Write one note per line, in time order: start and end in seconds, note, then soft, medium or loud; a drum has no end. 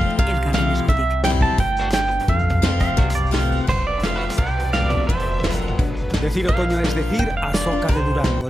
0.00 0.11 F1 medium
0.00 0.15 F2 medium
0.00 0.17 F3 medium
0.00 0.17 A3 medium
0.00 0.17 C4 loud
0.00 0.17 F4 loud
0.00 0.18 F5 medium
0.00 kick medium
0.19 0.81 C2 medium
0.19 0.85 C3 loud
0.19 0.54 F5 medium
0.19 kick loud
0.19 closed hi-hat medium
0.53 0.86 F3 medium
0.53 0.87 A3 medium
0.53 0.87 C4 medium
0.53 0.87 F4 medium
0.53 0.87 F5 loud
0.53 snare loud
0.53 closed hi-hat medium
0.71 closed hi-hat medium
0.88 1.50 C2 medium
0.88 1.56 C3 medium
0.88 1.21 E5 loud
0.88 kick loud
0.88 closed hi-hat medium
1.24 1.57 E3 medium
1.24 1.57 G3 medium
1.24 1.58 C4 medium
1.24 1.58 E4 loud
1.24 1.30 G5 medium
1.24 snare loud
1.24 closed hi-hat medium
1.41 1.60 A5 medium
1.41 kick medium
1.58 2.20 G1 medium
1.58 1.92 A2 loud
1.58 1.93 G5 loud
1.58 kick loud
1.58 closed hi-hat medium
1.93 2.27 G2 medium
1.93 2.30 G5 loud
1.93 snare loud
1.93 closed hi-hat medium
2.11 closed hi-hat medium
2.28 2.90 F2 medium
2.28 2.95 F2 medium
2.28 3.47 F5 medium
2.28 kick medium
2.28 closed hi-hat medium
2.62 2.96 F3 medium
2.62 2.96 A3 medium
2.62 2.97 C4 loud
2.62 2.97 F4 loud
2.62 snare loud
2.62 closed hi-hat medium
2.81 3.15 F5 loud
2.81 kick medium
2.97 3.60 C2 medium
2.97 3.64 C3 loud
2.97 kick loud
2.97 closed hi-hat medium
3.15 3.32 D5 medium
3.31 3.66 F3 medium
3.31 3.66 A3 medium
3.31 3.66 C4 medium
3.31 3.66 F4 medium
3.31 3.58 F5 medium
3.31 snare loud
3.31 closed hi-hat medium
3.52 closed hi-hat medium
3.68 4.30 F1 medium
3.68 3.85 C5 medium
3.68 kick loud
3.68 crash medium
3.87 4.04 D5 medium
4.03 4.37 F3 soft
4.03 4.37 A3 medium
4.03 4.37 C4 medium
4.03 4.38 F4 medium
4.03 4.38 F5 medium
4.03 snare loud
4.03 closed hi-hat medium
4.21 closed hi-hat medium
4.38 5.00 C2 medium
4.38 5.05 C3 medium
4.38 4.71 G5 medium
4.38 kick loud
4.38 closed hi-hat medium
4.73 5.06 F3 medium
4.73 5.07 A3 medium
4.73 5.07 C4 medium
4.73 5.07 F4 medium
4.73 4.90 F5 loud
4.73 snare loud
4.73 closed hi-hat medium
4.89 5.08 D5 medium
4.89 closed hi-hat medium
5.07 5.40 F1 medium
5.07 5.76 F2 medium
5.07 5.57 C5 medium
5.07 kick loud
5.07 closed hi-hat medium
5.43 5.73 F1 medium
5.43 5.77 F3 medium
5.43 5.77 A3 medium
5.43 5.78 C4 medium
5.43 5.78 F4 medium
5.43 snare loud
5.43 closed hi-hat medium
5.57 5.74 A#4 medium
5.61 closed hi-hat medium
5.79 6.09 G1 medium
5.79 6.12 G2 medium
5.79 kick loud
5.79 closed hi-hat medium
6.14 6.44 A1 medium
6.14 6.47 A2 medium
6.14 snare loud
6.14 closed hi-hat medium
6.31 closed hi-hat medium
6.49 7.11 A#1 medium
6.49 7.15 A#2 medium
6.49 7.19 F5 medium
6.49 kick medium
6.49 closed hi-hat medium
6.84 7.18 F3 medium
6.84 7.18 A#3 medium
6.84 7.18 D4 medium
6.84 7.18 F4 medium
6.84 snare loud
6.84 closed hi-hat medium
7.01 closed hi-hat medium
7.19 7.81 F1 loud
7.19 7.86 F2 medium
7.19 7.36 G5 medium
7.19 kick loud
7.19 closed hi-hat medium
7.37 7.54 F5 medium
7.53 7.70 F3 medium
7.53 7.71 A#3 soft
7.53 7.71 D4 medium
7.53 7.70 F4 medium
7.53 7.87 D5 medium
7.53 snare loud
7.53 closed hi-hat medium
7.71 7.89 D4 medium
7.71 7.88 F4 medium
7.71 closed hi-hat medium
7.88 8.20 C2 medium
7.88 8.41 C3 medium
7.88 8.41 C5 medium
7.88 kick loud
7.88 closed hi-hat medium
8.24 8.41 C2 medium
8.24 8.41 E3 medium
8.24 8.41 G3 medium
8.24 8.41 C4 medium
8.24 8.41 E4 medium
8.24 snare loud
8.24 closed hi-hat soft